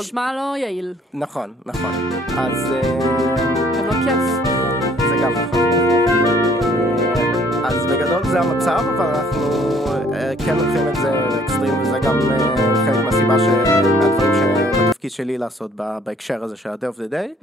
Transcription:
1.74 tuba F2, woodwind section F4, trumpet section A4, concert bass drum, snare, crash
1.91 french horn section A3 C4 F4, snare
2.10 french horn section A3 C4 F4, woodwind section G4, trumpet section A#4, snare
2.27 tuba C2, trombone section D4, woodwind section F4, trumpet section A4, concert bass drum, snare
2.45 french horn section A3 C4 F4, woodwind section F4, trumpet section A4
2.64 french horn section A3 C4 F4, snare
2.81 tuba E2, trombone section C4, woodwind section G4, trumpet section C5, concert bass drum, snare
3.00 french horn section A#3 C4 G4, woodwind section E4, trumpet section G4, snare
3.18 french horn section A#3 C4 G4, snare
3.35 tuba E2, trombone section E4, woodwind section G4, trumpet section C5, concert bass drum, snare
3.53 french horn section A#3 C4 G4, woodwind section G4, trumpet section A#4, snare
3.72 french horn section A#3 C4 G4, snare
3.90 tuba F2, trombone section C4, woodwind section F4, trumpet section A4, concert bass drum, snare
4.08 french horn section A3 C4 F4, woodwind section A4, trumpet section C5, snare
4.26 french horn section A3 C4 F4, snare
4.44 tuba C2, woodwind section A#4, trumpet section D5, concert bass drum, snare
4.62 french horn section A3 C4 F4
4.80 french horn section A3 C4 F4, woodwind section A4, trumpet section C5, snare
4.98 tuba A#1, trombone section D4, woodwind section F4, trumpet section A#4, concert bass drum, snare
5.16 french horn section F3 D4 F4, snare
5.34 french horn section F3 D4 F4, woodwind section F4, trumpet section A4, snare
5.52 tuba F2, trombone section F4, woodwind section F4, trumpet section A#4, concert bass drum, snare
5.70 french horn section F3 D4 F4, snare
5.89 french horn section F3 D4 F4, snare
6.06 tuba A1, woodwind section C5, trumpet section F5, concert bass drum, snare, crash
6.24 french horn section F3 C4 F4, woodwind section A#4, trumpet section D5, snare
6.42 french horn section F3 C4 F4, snare
6.60 tuba A1, woodwind section A4, trumpet section C5, concert bass drum, snare
6.78 french horn section F3 C4 F4
6.96 french horn section F3 C4 F4, woodwind section A4, trumpet section C5, snare
7.14 tuba A#1, trombone section D4, woodwind section F4, trumpet section A#4, concert bass drum, snare
7.32 french horn section F3 A#3 F4, woodwind section A4, trumpet section C5, snare
7.51 french horn section F3 A#3 F4, snare
7.68 tuba F2, woodwind section A#4, trumpet section D5, concert bass drum, snare
7.87 french horn section F3 A#3 F4, snare
8.04 french horn section F3 A#3 F4, woodwind section A#4, trumpet section D5, snare
8.22 tuba C2, trombone section C4, woodwind section A4, trumpet section C5, concert bass drum, snare
8.41 french horn section F3 A3 F4, snare
8.59 french horn section F3 A3 F4, snare
8.76 tuba C2, trombone section E4, concert bass drum, snare
8.96 french horn section F3 A3 F4
9.13 french horn section F3 A3 F4, trombone section F4, snare
9.31 tuba C2, trombone section E4, concert bass drum, snare
9.49 french horn section E3 G3 G4, trombone section E4
9.67 french horn section E3 G3 G4
9.84 tuba G1, trombone section G4, concert bass drum, snare
10.03 french horn section E3 G3 G4, trombone section D4
10.22 french horn section E3 G3 G4
10.39 tuba D2, trombone section F4, woodwind section F4, trumpet section A4, concert bass drum, snare, crash
10.58 french horn section F3 D4 F4, snare
10.76 french horn section F3 D4 F4, woodwind section G4, trumpet section A#4, snare
10.93 tuba A1, trombone section D4, woodwind section F4, trumpet section A4, concert bass drum, snare
11.11 french horn section F3 D4 F4, woodwind section F4, trumpet section A4
11.30 french horn section F3 D4 F4, snare
11.48 tuba G2, trombone section C4, woodwind section A4, trumpet section C5, concert bass drum, snare
11.66 french horn section A#3 D4 G4, woodwind section G4, trumpet section A#4, snare
11.84 french horn section A#3 D4 G4, snare
12.01 tuba D2, trombone section A#3, woodwind section A#4, trumpet section D5, concert bass drum, snare
12.20 french horn section A#3 D4 G4, snare
12.37 french horn section A#3 D4 G4, woodwind section A#4, trumpet section D5, snare
12.55 tuba A2, trombone section C4, woodwind section A4, trumpet section C5, concert bass drum, snare
12.74 french horn section F3 C4 F4, snare
12.92 french horn section F3 C4 F4, woodwind section A#4, trumpet section D5, snare
13.10 tuba A2, trombone section F4, woodwind section A4, trumpet section C5, concert bass drum, snare
13.28 french horn section F3 C4 F4, woodwind section A4, trumpet section C5
13.46 french horn section F3 C4 F4, snare
13.64 tuba G2, trombone section E4, woodwind section A#4, trumpet section E5, concert bass drum, snare
13.82 french horn section E3 E4 G4, woodwind section G4, trumpet section A#4, snare
14.00 french horn section E3 E4 G4, snare
14.18 tuba G2, woodwind section A4, trumpet section C5, concert bass drum, snare
14.37 french horn section E3 E4 G4, snare
14.54 french horn section E3 E4 G4, woodwind section G4, trumpet section A#4, snare
14.72 tuba A2, trombone section F4, woodwind section A4, trumpet section C5, concert bass drum, snare, crash

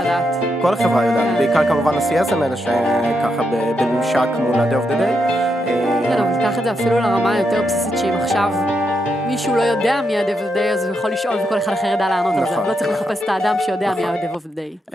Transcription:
Already playing: nylon-string guitar C4 F4 A4
0.03 nylon-string guitar C3, flugelhorn C4, charango A4 C5 F5, quena F5
0.41 nylon-string guitar C4 F4 A4, charango A4 C5 F5
0.60 charango C5 F5
0.78 nylon-string guitar A#2, flugelhorn A#3, charango A#4 D5 F5, quena F5
1.17 nylon-string guitar D4 F4 A#4, charango A#4 D5 F5
1.34 flugelhorn A#3, quena D5, charango D5 F5
1.54 nylon-string guitar F2, charango A#4 D5 F5
1.85 flugelhorn D4, quena G5
1.90 flugelhorn C4, nylon-string guitar D4 F4 A#4, charango A#4 D5 F5, quena F5
2.09 charango D5 F5
2.27 nylon-string guitar G2, charango G4 A#4 D5 G5 A#5
2.65 flugelhorn C4, nylon-string guitar D4 G4 A#4, charango A#4 D5 G5 A#5, quena F5
2.83 flugelhorn D4, charango A#4 D5 A#5, quena G5
3.01 nylon-string guitar D3, flugelhorn A#3, charango A#4 D5 G5 A#5, quena F5
3.40 nylon-string guitar D4 G4 A#4, charango A#4 D5 G5 A#5
3.60 charango A#4 D5 A#5
3.77 nylon-string guitar D#3, flugelhorn A#3, charango G4 A#4 D#5 G5 A#5, quena D#5
3.87 flugelhorn A#3, quena D5
3.91 flugelhorn C4, quena D#5
4.16 nylon-string guitar D#4 G4 A#4, charango A#4 D#5 G5 A#5
4.33 flugelhorn A#3, charango A#4 D#5 A#5, quena D5 D#5
4.53 nylon-string guitar A#2, charango A#4 G5 A#5
4.90 flugelhorn C4, nylon-string guitar D#4 G4 A#4, charango A#4 D#5 G5 A#5, quena F5
5.10 charango A#4 D#5 A#5
5.28 nylon-string guitar F3, charango A4 C5 F5
5.65 flugelhorn C4, nylon-string guitar C4 F4 A4, charango A4 C5 F5, quena F5
5.84 flugelhorn D4, charango C5 F5, quena G5
6.02 nylon-string guitar C3, flugelhorn C4, charango A4 C5 F5, quena F5
6.39 nylon-string guitar C4 F4 A4, charango A4 C5 F5
6.59 charango C5 F5
6.77 nylon-string guitar A#2, flugelhorn A#3, charango A#4 D5 F5, quena F5
7.15 nylon-string guitar D4 F4 A#4, charango A#4 D5 F5
7.34 flugelhorn A#3, quena D5, charango D5 F5
7.54 nylon-string guitar F2, charango A#4 D5 F5
7.85 flugelhorn D4, quena G5
7.90 flugelhorn C4, nylon-string guitar D4 F4 A#4, charango A#4 D5 F5, quena F5
8.11 charango D5 F5
8.28 nylon-string guitar G2, flugelhorn D4, charango G4 A#4 D5 G5 A#5, quena F#5
8.40 quena G5
8.67 nylon-string guitar D4 G4 A#4, charango A#4 D5 G5 A#5
8.87 charango A#4 D5 A#5
9.06 nylon-string guitar D3, charango A#4 D5 G5 A#5
9.43 nylon-string guitar D4 G4 A#4, charango A#4 D5 G5 A#5, quena G5
9.61 charango A#4 D5 A#5, quena C5
9.80 charango A4 C5 F5, quena D5
10.17 charango A4 C5 F5
10.37 charango C5 F5, quena C5 D5
10.56 charango A4 C5 F5
10.93 charango A4 C5 F5, quena C5
11.12 charango C5 F5
11.30 charango G4 A#4 D5 G5 A#5, quena D5
11.69 charango A#4 D5 G5 A#5, quena F5
11.88 charango A#4 D5 A#5
12.07 charango A#4 D5 G5 A#5, quena F5
12.45 charango A#4 D5 G5 A#5, quena D5
12.64 charango A#4 D5 A#5, quena D5
12.83 charango A4 D5 F#5
13.20 charango A4 D5 F#5
13.40 charango D5 F#5, quena F#5
13.58 charango A4 D5 F#5
13.89 quena F#5
13.96 charango A4 D5 F#5, quena F5
14.16 charango D5 F#5

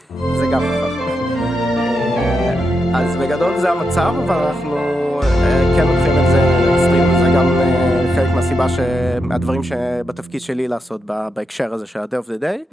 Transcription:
0.09 harp F2 A3
0.14 harp F4 C5
0.20 double bass section F1, cello section F2, french horn section C4, flute section A4, viola section C5, violin section C6
0.59 violin section A3 C4 D6, bassoon A3, french horn section D4, oboe C5, viola section D5
0.99 violin section A3 C4 C6, bassoon A3, french horn section C4, oboe C5, viola section C5, flute section C5
1.20 harp A#2
1.24 harp A#3
1.29 harp F4
1.33 french horn section A#3, harp D5
1.38 double bass section A#1, cello section A#2, viola section A#4, flute section D5, violin section A#5
1.76 bassoon A#3, violin section A#3 D4, oboe D5
1.96 harp C3, french horn section A3, viola section A4, violin section A5
2.04 harp A#3
2.08 harp E4
2.13 french horn section G3, harp C#5, oboe C#5
2.17 double bass section C2, cello section C3, violin section A#3 C#4 G5, bassoon A#3, viola section G4, flute section E5
2.39 harp F3
2.43 harp A3
2.47 harp F4
2.52 harp C5
2.56 double bass section F1, timpani F2, cello section F2, french horn section F3, viola section F4, flute section A4, violin section F5
2.97 bassoon A3, violin section D4, oboe C5
3.19 violin section C4
3.41 bassoon A3, violin section A#3, oboe C5
3.63 violin section A3
3.83 double bass section F1, cello section F2, violin section C4
4.05 violin section D4
4.27 bassoon A3, violin section C4, oboe C5
4.52 violin section A#3
4.75 violin section A3, bassoon A3, oboe C5
4.98 violin section C4
5.21 double bass section F1, timpani F2, cello section F2, bassoon C3, harp F3, violin section A3 C4 F5, french horn section F4, viola section F4, oboe A4, flute section F6, concert bass drum, crash
5.30 timpani F2, harp A3
5.36 timpani F2, harp F4
5.44 timpani F2, harp C5
5.50 timpani F2, harp F5
5.61 timpani F2
5.69 timpani F2
5.76 timpani F2
5.84 timpani F2
5.92 timpani F2
6.00 timpani F2
6.08 timpani F2
6.16 timpani F2
6.24 timpani F2
6.32 timpani F2
6.40 timpani F2
6.47 timpani F2
6.55 timpani F2
6.62 timpani F2
6.69 timpani F2
6.77 timpani F2
6.85 timpani F2
6.93 timpani F2
7.00 timpani F2
7.07 timpani F2
7.14 timpani F2
7.22 timpani F2
7.30 timpani F2
7.38 timpani F2
7.45 timpani F2
7.53 timpani F2
7.60 timpani F2
7.67 timpani F2
7.75 timpani F2
7.82 timpani F2
7.90 timpani F2
7.97 timpani F2
8.05 timpani F2
8.13 timpani F2
8.21 timpani F2
8.29 timpani F2
8.37 timpani F2
8.44 timpani F2
8.52 timpani F2
8.60 timpani F2
8.68 timpani F2
8.76 timpani F2
8.83 timpani F2
8.91 timpani F2
8.99 timpani F2
9.06 timpani F2
9.14 timpani F2
9.21 timpani F2
9.29 timpani F2
9.37 timpani F2

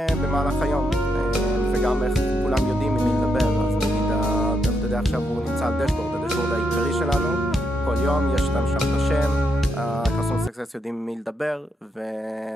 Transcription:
0.08 upright bass F#1, steel-string acoustic guitar F#3, duduk C#4, kick, closed hi-hat
0.50 steel-string acoustic guitar C#4, duduk D#4, closed hi-hat
0.92 upright bass F#1, duduk F4, steel-string acoustic guitar A#4, kick, closed hi-hat
1.33 steel-string acoustic guitar G#3, duduk F#4, cross-stick, closed hi-hat
1.75 steel-string acoustic guitar F#4, closed hi-hat
2.15 steel-string acoustic guitar C#4, duduk F#4, kick, closed hi-hat
2.57 upright bass G#1, steel-string acoustic guitar G#2, duduk D#4, kick, closed hi-hat
2.98 steel-string acoustic guitar B3, closed hi-hat
3.40 upright bass G#1, steel-string acoustic guitar A#4, kick, closed hi-hat
3.80 steel-string acoustic guitar G#3, duduk D#4, cross-stick, closed hi-hat
4.22 steel-string acoustic guitar D#4, closed hi-hat
4.63 steel-string acoustic guitar B3, kick, closed hi-hat
5.04 upright bass D#2, steel-string acoustic guitar D#3, duduk A#3, kick, closed hi-hat
5.46 steel-string acoustic guitar F#3, duduk C#4, closed hi-hat
5.86 upright bass D#2, duduk D#4, steel-string acoustic guitar F4, kick, closed hi-hat
6.28 steel-string acoustic guitar F#3, duduk F4, cross-stick, closed hi-hat
6.71 steel-string acoustic guitar A#3, closed hi-hat
7.12 steel-string acoustic guitar F#3, duduk F4, kick, closed hi-hat
7.54 upright bass C#2, steel-string acoustic guitar C#3, duduk C#4, kick, closed hi-hat
7.96 steel-string acoustic guitar F#3, closed hi-hat
8.38 upright bass C#2, steel-string acoustic guitar C#4, kick, closed hi-hat
8.79 upright bass C#2, steel-string acoustic guitar C#3, duduk C#4, cross-stick, closed hi-hat
9.21 steel-string acoustic guitar G#3, closed hi-hat
9.63 steel-string acoustic guitar F3, kick, closed hi-hat
10.04 upright bass A1, steel-string acoustic guitar A3, duduk E4, kick, closed hi-hat

